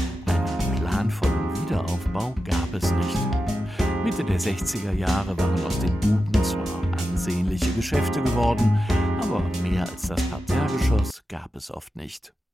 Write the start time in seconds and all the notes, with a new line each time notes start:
0.13 muted upright bass stroke
0.27 F2 F3 G#3 C4 D#4 F4, closed hi-hat
0.46 snare
0.59 C2, closed hi-hat
0.77 kick
0.92 G#2, closed hi-hat
1.09 muted upright bass stroke
1.22 F2 F3 G#3 C4 D#4 G4, kick, closed hi-hat
1.55 muted upright bass stroke, closed hi-hat
1.73 F2
1.88 closed hi-hat
2.05 F3
2.20 closed hi-hat
2.36 F3
2.52 kick, snare, closed hi-hat
2.68 muted upright bass stroke
2.82 F2 F3 G#3 C4 D#4 G4, closed hi-hat
3.01 snare
3.15 C2 G#5, closed hi-hat
3.32 F5, kick
3.47 G#2 D#5, closed hi-hat
3.65 muted upright bass stroke
3.79 F2 F3 G#3 C4 D#4 G4, kick, closed hi-hat
4.12 muted upright bass stroke, closed hi-hat
4.29 F2
4.43 closed hi-hat
4.61 F3
4.75 closed hi-hat
4.93 F3
5.07 kick, snare, closed hi-hat
5.24 muted upright bass stroke
5.38 F2 F3 G#3 C4 D#4 A#4, closed hi-hat
5.56 snare
5.70 C2, closed hi-hat
5.87 kick
6.02 G#2, closed hi-hat
6.20 muted upright bass stroke
6.34 F2 F3 G#3 C4 D#4 A#4, kick, closed hi-hat
6.66 muted upright bass stroke, closed hi-hat
6.83 F2
6.99 closed hi-hat
7.16 F3
7.30 closed hi-hat
7.47 F3
7.62 kick, snare, closed hi-hat
7.79 muted upright bass stroke
7.93 F2 F3 G#3 C4 D#4 G4, closed hi-hat
8.25 C2 D#5, closed hi-hat
8.43 kick
8.57 G#2 G#5, closed hi-hat
8.76 muted upright bass stroke
8.89 F2 F3 G#3 C4 D#4 G4, kick, closed hi-hat
9.22 muted upright bass stroke, closed hi-hat
9.39 F2
9.54 closed hi-hat
9.71 F3
9.86 closed hi-hat
10.03 F3
10.17 kick, snare, closed hi-hat
10.35 muted upright bass stroke
10.49 F2 F3 G#3 C4 D#4 G4, closed hi-hat
10.67 snare
10.81 C2, closed hi-hat
10.99 kick